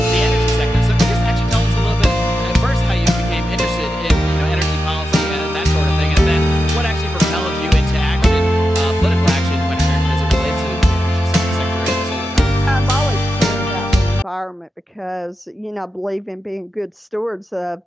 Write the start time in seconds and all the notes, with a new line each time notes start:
Already playing: A#1 A#2 F3 A#3 D4 F4 D5 F5 D6
0.00 A4
0.23 D4
0.48 ride, tambourine
0.74 A#1 D4
0.99 F3 A#3 D4 F4 A#4, snare, ride, tambourine
1.26 A#4
1.51 A1 D4, ride, tambourine
1.77 A#4
2.03 F3 A#3 D4 F4 A#4 C5, kick, ride, tambourine
2.29 D4
2.55 A#1 A#4, kick, ride, tambourine
2.81 D4
3.06 F3 A#3 D4 F4, snare, ride, tambourine
3.32 A#4
3.58 D4 C5, ride, tambourine
3.84 A#4
4.09 D#2 D#3 G3 A#3 D#4 G4 A#4 D#5 G5 D#6, kick, ride, tambourine
4.35 D#4
4.61 G4, ride, tambourine
4.87 D#4
5.12 G3 A#3 D#4 G4 A#4, snare, ride, tambourine
5.39 G4
5.65 D#2 D#4, ride, tambourine
5.91 G4
6.16 D#2 D#3 G3 A#3 D#4 G4 A4, kick, ride, tambourine
6.42 D#4
6.68 G4, ride, tambourine
6.94 D#4
7.20 G3 A#3 D#4 G4, snare, ride, tambourine
7.46 G4
7.72 C2 D#4, kick, ride, tambourine
7.98 G4
8.22 F2 F3 A3 C4 F4 A4 C5 F5 A5 C6, kick, ride, tambourine
8.50 F4
8.76 A4, ride, tambourine
9.01 F2 F4
9.26 F3 C4 F4 A#4 C5, snare, ride, tambourine
9.79 D#2 F4, ride, tambourine
10.05 A4
10.30 F3 A3 C4 F4 A4 C5 D6, kick, ride, tambourine
10.57 F4
10.83 F2 A4, kick, ride, tambourine
11.09 F4
11.33 A3 C4 F4 A4, snare, ride, tambourine
11.60 A4
11.86 F4 C5, ride, tambourine
12.12 A4
12.36 G1 G2 A#3 D4 G4 A#4 D5 G5, kick, ride, tambourine
12.64 D4
12.90 G4, ride, tambourine
13.15 D4
13.40 G3 A#3 D4 G4 A#4, snare, ride, tambourine
13.67 G4
13.93 G1 D4, kick, ride, tambourine
14.19 G4